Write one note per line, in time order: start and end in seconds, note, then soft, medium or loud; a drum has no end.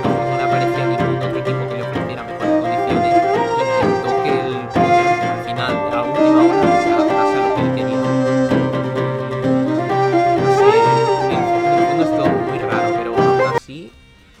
0.03 0.23 C3 medium
0.03 0.24 G3 medium
0.03 1.43 F4 medium
0.03 1.46 F5 medium
0.03 frame drum medium
0.27 0.37 C3 medium
0.27 0.38 G3 medium
0.27 frame drum soft
0.39 0.48 C3 medium
0.39 0.49 G3 medium
0.49 0.70 C3 medium
0.49 0.71 G3 loud
0.49 frame drum medium
0.74 0.94 C3 medium
0.74 0.94 G3 medium
0.74 frame drum soft
0.98 1.17 C3 loud
0.98 1.18 G3 loud
0.98 frame drum medium
1.21 1.31 C3 medium
1.21 1.32 G3 loud
1.21 frame drum medium
1.33 1.43 C3 medium
1.33 1.44 G3 medium
1.45 1.64 C3 loud
1.45 1.65 G3 loud
1.45 frame drum medium
1.68 1.78 C3 medium
1.68 1.79 G3 medium
1.68 frame drum soft
1.81 1.91 C3 medium
1.81 1.92 G3 medium
1.93 2.12 A#2 medium
1.93 2.13 F3 loud
1.93 frame drum medium
2.18 2.26 A#2 medium
2.18 2.27 F3 medium
2.18 frame drum soft
2.28 2.38 A#2 medium
2.28 2.39 F3 medium
2.40 2.59 A#2 medium
2.40 2.60 F3 medium
2.40 2.64 D#4 medium
2.40 2.65 D#5 medium
2.40 frame drum medium
2.64 2.83 A#2 medium
2.64 2.83 F3 medium
2.64 2.80 F4 medium
2.64 2.87 F5 medium
2.64 frame drum soft
2.78 2.92 G4 medium
2.87 3.06 A#2 medium
2.87 3.07 F3 loud
2.87 3.13 F4 medium
2.87 3.37 F5 medium
2.87 frame drum medium
3.10 3.20 A#2 medium
3.10 3.21 F3 medium
3.10 3.23 F4 medium
3.22 3.32 A#2 medium
3.22 3.32 F3 medium
3.22 3.38 G4 medium
3.34 3.53 A#2 medium
3.34 3.53 F3 loud
3.34 3.62 A#4 medium
3.34 3.82 A#5 medium
3.34 frame drum medium
3.56 3.66 A#2 medium
3.56 3.67 F3 medium
3.56 frame drum soft
3.61 3.85 C5 medium
3.68 3.78 A#2 medium
3.68 3.79 F3 medium
3.81 4.00 A#2 medium
3.81 4.01 F3 medium
3.81 4.06 G4 medium
3.81 4.04 G5 medium
3.81 frame drum medium
4.04 4.14 A#2 medium
4.04 4.14 F3 medium
4.04 4.49 G4 medium
4.04 4.13 G5 medium
4.04 frame drum soft
4.11 4.25 A#2 medium
4.11 4.21 F5 medium
4.17 4.26 F3 medium
4.17 4.52 G5 medium
4.27 4.46 A#2 medium
4.27 4.47 F3 loud
4.27 frame drum medium
4.51 4.70 A#2 medium
4.51 4.71 F3 medium
4.51 frame drum soft
4.69 4.78 G5 medium
4.74 4.93 A#2 medium
4.74 4.94 F3 loud
4.74 5.42 F4 loud
4.74 5.46 F5 loud
4.74 frame drum medium
4.97 5.07 A#2 medium
4.97 5.08 F3 medium
5.09 5.19 A#2 medium
5.09 5.20 F3 medium
5.21 5.40 A#2 medium
5.21 5.41 F3 loud
5.21 frame drum medium
5.45 5.54 A#2 medium
5.45 5.56 F3 medium
5.45 frame drum soft
5.56 5.66 A#2 medium
5.56 5.67 F3 loud
5.68 5.87 G3 loud
5.68 5.88 D4 loud
5.68 frame drum medium
5.91 6.01 G3 medium
5.91 6.02 D4 medium
5.91 frame drum soft
6.03 6.13 G3 medium
6.03 6.14 D4 medium
6.14 6.34 G3 medium
6.14 6.35 D4 loud
6.14 6.43 D#4 loud
6.14 6.39 D#5 medium
6.14 frame drum medium
6.38 6.57 G3 medium
6.38 6.58 D4 medium
6.38 6.55 F4 medium
6.38 6.52 F5 medium
6.38 frame drum soft
6.50 6.64 G4 medium
6.50 6.64 G5 medium
6.62 6.81 G3 medium
6.62 6.82 D4 medium
6.62 6.86 F4 loud
6.62 6.97 F5 medium
6.62 frame drum medium
6.85 6.95 G3 medium
6.85 6.96 D4 medium
6.85 7.00 F4 medium
6.96 7.06 G3 medium
6.96 7.07 D4 medium
6.96 7.11 D#4 medium
6.96 7.11 D#5 medium
7.08 7.28 G3 medium
7.08 7.29 D4 loud
7.08 7.58 G4 loud
7.08 7.51 G5 medium
7.08 frame drum soft
7.32 7.42 G3 medium
7.32 7.43 D4 medium
7.32 frame drum soft
7.43 7.53 G3 medium
7.43 7.54 D4 medium
7.50 7.57 D#5 medium
7.55 7.75 C3 medium
7.55 7.76 G3 medium
7.55 9.21 C4 medium
7.55 9.20 C5 medium
7.55 frame drum medium
7.79 7.89 C3 medium
7.79 7.90 G3 medium
7.79 frame drum soft
7.90 8.00 C3 medium
7.90 8.02 G3 medium
8.03 8.22 C3 medium
8.03 8.23 G3 medium
8.03 frame drum soft
8.26 8.45 C3 medium
8.26 8.46 G3 medium
8.26 frame drum soft
8.49 8.68 C3 loud
8.49 8.69 G3 loud
8.49 frame drum medium
8.73 8.83 C3 medium
8.73 8.83 G3 medium
8.73 frame drum medium
8.84 8.94 C3 medium
8.84 8.95 G3 medium
8.95 9.15 C3 loud
8.95 9.16 G3 loud
8.95 frame drum medium
9.18 9.29 C3 medium
9.18 9.30 G3 medium
9.18 frame drum soft
9.31 9.41 C3 medium
9.31 9.42 G3 medium
9.42 9.62 C3 medium
9.42 9.63 G3 medium
9.42 9.65 C4 medium
9.42 9.67 C5 medium
9.42 frame drum medium
9.66 9.76 C3 medium
9.66 9.77 G3 medium
9.66 9.79 D#4 medium
9.66 9.80 D#5 medium
9.66 frame drum soft
9.77 9.88 C3 medium
9.77 9.89 G3 medium
9.77 9.91 F4 medium
9.77 9.92 F5 medium
9.77 frame drum soft
9.89 10.18 C3 medium
9.89 10.19 G3 loud
9.89 10.15 G4 loud
9.89 10.14 G5 medium
9.89 frame drum soft
10.12 10.38 F4 medium
10.12 10.37 F5 medium
10.25 10.35 C3 medium
10.25 10.35 G3 medium
10.36 10.56 C3 medium
10.36 10.57 G3 medium
10.36 10.61 G4 loud
10.36 10.62 G5 medium
10.36 frame drum medium
10.59 10.70 C3 medium
10.59 10.71 G3 medium
10.59 11.10 A#4 loud
10.59 11.22 A#5 medium
10.72 10.82 C3 medium
10.72 10.82 G3 medium
10.72 frame drum soft
10.84 11.03 C3 loud
10.84 11.04 G3 medium
10.84 frame drum soft
11.07 11.26 C3 medium
11.07 11.27 G3 medium
11.07 11.20 G4 medium
11.20 11.32 G4 medium
11.20 11.30 G5 medium
11.30 11.50 A#2 medium
11.30 11.51 F3 medium
11.30 12.02 F4 loud
11.30 12.03 F5 medium
11.30 frame drum medium
11.53 11.63 A#2 medium
11.53 11.64 F3 medium
11.53 frame drum soft
11.65 11.75 A#2 medium
11.65 11.76 F3 medium
11.65 frame drum soft
11.76 12.05 A#2 medium
11.76 12.06 F3 loud
11.76 frame drum medium
12.00 12.25 D#4 medium
12.00 12.25 D#5 medium
12.11 12.21 A#2 medium
12.11 12.22 F3 medium
12.23 12.43 A#2 medium
12.23 12.44 F3 loud
12.23 12.33 F4 medium
12.23 frame drum medium
12.32 12.42 G4 medium
12.40 12.48 F4 medium
12.47 12.57 A#2 medium
12.47 12.58 F3 medium
12.47 12.57 G4 medium
12.55 12.69 A#2 medium
12.55 12.64 F4 medium
12.60 12.70 F3 medium
12.60 12.73 G4 medium
12.60 frame drum soft
12.70 12.90 A#2 medium
12.70 12.91 F3 loud
12.70 12.95 F4 medium
12.70 12.78 G5 medium
12.70 frame drum medium
12.77 12.94 F5 medium
12.93 13.13 A#2 medium
12.93 13.14 F3 medium
13.15 13.37 C3 medium
13.15 13.37 G3 medium
13.15 13.41 G4 loud
13.15 frame drum medium
13.19 13.42 G5 medium
13.39 13.51 C3 medium
13.39 13.52 G3 medium
13.39 13.52 C5 medium
13.39 13.52 C6 medium
13.39 frame drum soft
13.52 13.58 C3 medium
13.52 13.58 G3 medium
13.52 13.58 A#4 loud
13.52 13.58 A#5 medium
13.52 frame drum soft